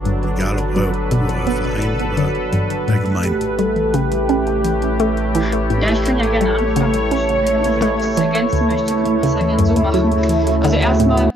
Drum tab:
HH |xxxxxxxxxxxxxxxx|xxxxxxxxxxxxxxxx|xxxxxxxxxxxxxxxx|xxxxxxxxxxxxxxxx|
T1 |--------------o-|-----o----o-----|----------------|-----o----o-----|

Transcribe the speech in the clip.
Egal ob euer, über euer Verein oder allgemein. Ja, ich kann ja gerne anfangen und wenn der Uwe noch was ergänzen möchte, können wir es ja gerne so machen. Also erstmal,